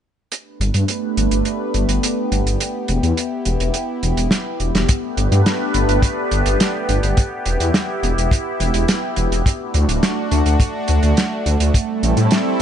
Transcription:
0.31 A3 B3 D4 G4 B4, closed hi-hat
0.60 G1, closed hi-hat
0.74 G2, closed hi-hat
0.88 closed hi-hat
1.17 G1, closed hi-hat
1.31 G1, closed hi-hat
1.45 closed hi-hat
1.74 G1, closed hi-hat
1.89 G1, closed hi-hat
2.03 closed hi-hat
2.32 G1, closed hi-hat
2.46 G1, closed hi-hat
2.60 E4, closed hi-hat
2.88 E1, closed hi-hat
3.03 E2, closed hi-hat
3.17 closed hi-hat
3.45 E1, closed hi-hat
3.60 E1, closed hi-hat
3.74 closed hi-hat
4.03 E1, closed hi-hat
4.17 E1, closed hi-hat
4.31 snare, closed hi-hat
4.60 E1, closed hi-hat
4.74 E1, snare, closed hi-hat
4.89 A3 B3 D4 G4 B4, kick, closed hi-hat
5.17 G1, closed hi-hat
5.32 G2, closed hi-hat
5.46 snare, closed hi-hat
5.74 G1, closed hi-hat
5.89 G1, closed hi-hat
6.02 kick, closed hi-hat
6.31 G1, closed hi-hat
6.46 G1, closed hi-hat
6.60 snare, closed hi-hat
6.89 G1, closed hi-hat
7.03 G1, closed hi-hat
7.17 E4, kick, closed hi-hat
7.46 E1, closed hi-hat
7.60 E2, closed hi-hat
7.74 snare, closed hi-hat
8.03 E1, closed hi-hat
8.17 E1, closed hi-hat
8.31 kick, closed hi-hat
8.60 E1, closed hi-hat
8.74 E1, closed hi-hat
8.88 snare, closed hi-hat
9.16 E1, closed hi-hat
9.32 E1, closed hi-hat
9.46 A3 D4 F#4, kick, closed hi-hat
9.74 D2, closed hi-hat
9.89 D1, closed hi-hat
10.03 snare, closed hi-hat
10.31 D2, closed hi-hat
10.46 D2, closed hi-hat
10.60 kick, closed hi-hat
10.88 D2, closed hi-hat
11.03 D2, closed hi-hat
11.17 snare, closed hi-hat
11.46 D2, closed hi-hat
11.60 D2, closed hi-hat
11.74 G3 C4 E4 A4, kick, closed hi-hat
12.03 A1, closed hi-hat
12.17 A2, closed hi-hat
12.31 snare, closed hi-hat

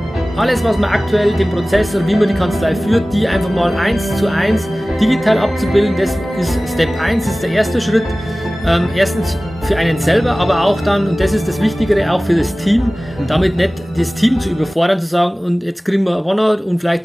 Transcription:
Already playing: C3 A3 F4 A4 F5 C6
0.14 E2 B2 G3 B3 E4 G4 E5 B5, taiko
0.37 E3
0.55 E2 B3 E4 G4 E5
0.75 E2, taiko
0.94 E2 B3 E4 G4 E5, taiko mid
1.15 E3
1.34 E2 B3 E4 G4 E5
1.55 E3
1.73 E2 G3 B3 E4 G4 E5 G6, taiko
1.94 E3
2.13 E3 B3 E4 G4 E5
2.33 E2, taiko
2.52 E2 B3 E4 G4 E5, taiko high
2.73 E2, taiko high
2.92 E2 B3 E4 G4 E5, taiko low-mid
3.11 E3, taiko low
3.31 E2 C3 G3 C4 E4 G4 E5 G6, taiko
3.52 E3
3.71 E2 C4 E4 G4 E5
3.91 E2, taiko
4.10 E2 C4 E4 G4 E5, taiko mid
4.30 E3
4.49 E2 C4 E4 G4 E5
4.69 E3
4.88 E2 C4 E4 G4 E5 C7, taiko
5.09 E3
5.28 E3 C4 E4 G4 E5
5.47 E2, taiko
5.67 E2 C4 E4 G4 E5, taiko mid
5.88 E2
6.06 E2 C4 E4 G4 E5, taiko
6.27 E3
6.46 E2 C3 A3 B3 F4 A4 F5 A5 B6, taiko
6.66 E3
6.86 E2 C3 F4 A4 A5
7.06 E2, taiko
7.25 E2 A3 C4 F4 A4 A5 A6, taiko mid
7.46 E3
7.65 E2 C4 F4 A4 A5
7.85 E3
8.04 E2 C4 F4 A4 A5, taiko
8.26 E3
8.43 E3 C4 F4 A4 A5
8.64 E2, taiko
8.83 E2 C4 F4 A4 A5, taiko mid
9.04 E2
9.22 E2 G3 C4 F4 A4 A5 G6, taiko
9.43 E3 F3 F6
9.61 E2 E3 D4 A4 D5 F5 A5 E6, taiko
9.83 E3
10.02 E2 D4 A4 F5 A5
10.22 E2, taiko
10.41 E2 D4 A4 F5 A5, taiko mid
10.61 E3
10.80 E2 D4 A4 F5 A5
11.02 E3
11.20 E2 D3 D4 F4 A4 A5 D6, taiko
11.40 E3
11.59 E3 D4 F4 A4 A5
11.79 E2, taiko
11.99 E2 G3 D4 F4 A4 A5 G6, taiko mid
12.19 E2
12.39 E2 D4 F4 A4 A5, taiko
12.58 E3 F3 F6
12.78 E2 F3 G3 B3 G4 B4 G5 F6, taiko
12.98 E3
13.17 E2 B3 G4 B4 G5
13.37 E2, taiko
13.56 E2 E3 B3 G4 B4 G5 E6
13.77 E3
13.96 E2 B3 G4 B4 G5
14.16 E3
14.35 E2 B3 G4 B4 G5, taiko
14.54 E3

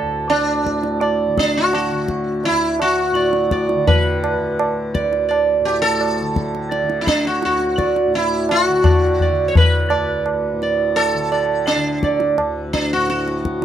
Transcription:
Already playing: A2 D3 A4
0.02 D2
0.30 D4, tabla na
0.63 A2, tabla ke
0.83 tabla te
1.01 D5, tabla na
1.26 D3
1.38 D4, tabla ke
1.57 F#4
1.73 F#4, tabla na
1.90 D3
2.08 tabla ke
2.44 E4, tabla tin
2.50 D2
2.80 F#4, tabla na
3.12 A2, tabla te
3.16 D5
3.33 tabla te
3.51 D5, tabla ke
3.69 tabla te
3.74 D3
3.87 B4, tabla tin, tabla ge
4.24 tabla na
4.35 D3
4.59 tabla na
4.94 D5, tabla ke
4.99 D2
5.13 tabla te
5.29 D5, tabla na
5.60 A2
5.65 G4, tabla na
5.82 A4
6.01 tabla na
6.20 D3
6.36 tabla ke
6.55 tabla te
6.71 D5, tabla te
6.83 D3
6.90 tabla te
7.01 E4
7.07 D4, tabla ke
7.25 F#4, tabla te
7.42 D2 F#4, tabla te
7.60 tabla te
7.78 D5, tabla ke
7.96 tabla te
8.07 A2
8.14 E4, tabla tin
8.49 F#4, tabla na
8.67 D3
8.84 D5, tabla na, tabla ge
9.20 D5, tabla ge
9.29 D3
9.48 C#5
9.55 B4, tabla tin, tabla ge
9.90 D2 D5, tabla na
10.26 tabla na
10.53 A2
10.62 D5, tabla te
10.96 A4, tabla na
11.14 D3
11.32 D5, tabla na
11.67 D4, tabla na
11.75 D3
12.03 D5, tabla ke
12.20 tabla te
12.37 D2, tabla na
12.73 D4, tabla ke
12.93 F#4
12.97 A2
13.10 F#4, tabla te
13.28 tabla te
13.45 tabla ke
13.59 D3

